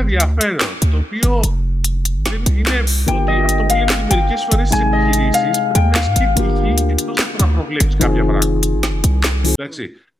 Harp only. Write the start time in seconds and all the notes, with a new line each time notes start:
3.08 G5
3.28 D#5
3.70 F5
4.10 G5
4.72 G#5
4.93 D#5
5.34 F5
5.75 G5
5.95 F5